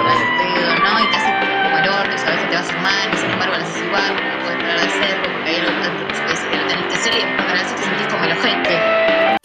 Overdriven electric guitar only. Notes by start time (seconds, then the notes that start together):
Already playing: A2 E3 A3
0.10 E2 B2 E3
0.75 C3 G3 C4
1.83 A2 E3 A3
2.05 C3 G3 C4
2.25 A2 E3 A3
2.47 A2 E3
2.69 F3 C4 F4
2.89 A2 E3 A3
3.31 G2 D3 G3
3.53 A2 E3
3.74 A2 E3 A3
3.95 A2 E3
4.16 C3 G3 C4
4.59 A2 E3 A3
4.81 G3 D4 G4
5.01 F3 C4 F4
5.23 G2 D3 G3
5.45 A2 E3 A3
5.66 G2 D3 G3
5.88 G2 D3
6.09 D3 A3 D4
6.31 G2 D3 G3
6.72 F2 C3 F3
6.94 C3 G3 C4
7.36 G2 D3 G3
7.79 D3 A3 D4
8.22 G3 D4 G4
8.43 F3 C4 F4
8.63 A2 E3 A3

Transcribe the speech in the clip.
al pedo, ¿no? Y te hace como el orto y sabes que te va a hacer mal y sin Sí. embargo lo haces igual porque no puedes parar de hacerlo, porque hay algo dentro tuyo que dice que lo tenés que hacer y después cuando lo haces te sentís como el ojete.